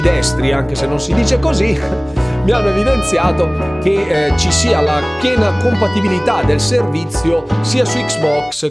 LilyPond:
<<
  \new Staff \with { instrumentName = "Overdriven electric guitar" } { \time 12/8 \key b \mixolydian \tempo 4. = 56 b'8 r2. dis''2~ dis''16 fis''16~ | fis''16 e''8 cis''8 b'8. b'4 r2 e''8 fis''8 | }
  \new Staff \with { instrumentName = "Upright piano" } { \time 12/8 \key b \mixolydian <dis' fis' a' dis''>8 <dis' fis' a' cis''>8 <dis' fis' a' cis''>8 <dis' fis' a' cis''>8 <dis' fis' a' cis''>8 <dis' fis' a' cis''>8 <dis' fis' a' b'>8 <dis' fis' a' cis''>8 <dis' fis' a' cis''>8 <dis' fis' a' cis''>8 <dis' fis' a' cis''>8 <dis' fis' a' b'>8 | <d' fis' gis' b'>8 <d' fis' gis' b'>8 <d' fis' gis' b'>8 <d' fis' gis' b'>8 <d' fis' gis' b'>8 <d' fis' gis' b'>8 <d' fis' gis' b'>8 <d' fis' gis' b'>8 <d' fis' gis' b'>8 <d' fis' gis' b'>8 <d' fis' gis' b'>8 <d' fis' gis' b'>8 | }
  \new Staff \with { instrumentName = "Tonewheel organ" } { \time 12/8 \key b \mixolydian <cis' dis' a'>1. | <d' fis' gis'>1. | }
  \new Staff \with { instrumentName = "Clean electric guitar" } { \time 12/8 \key b \mixolydian <b, fis a dis'>8 r8 <b, fis a dis'>8 <fis a dis'>8 r4 <b, fis a dis'>8 r4 <fis a dis'>8 <b, fis a dis'>8 r8 | <e b d' gis'>8 r8 <e b d' gis'>8 <b d' gis'>8 r4 <e b d' gis'>8 r4 <b d' gis'>8 <e b d' gis'>8 r8 | }
  \new Staff \with { instrumentName = "Fingered electric bass" } { \clef bass \time 12/8 \key b \mixolydian b,,4. cis,4. b,,4. dis,4. | e,4. fis,4. gis,4. a,4. | }
  \new DrumStaff \with { instrumentName = "Drums" } \drummode { \time 12/8 <hh bd>4 hh8 <hh sn>4 hh8 <hh bd>4 <hh bd>8 <hh sn>4 <hh sn>8 | <hh bd>4 hh8 <hh sn>4 hh8 <hh bd>4 <hh bd>8 <hh sn>4 hh8 | }
>>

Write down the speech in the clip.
destri, anche se non si dice così, mi hanno evidenziato che eh, ci sia la piena compatibilità del servizio sia su Xbox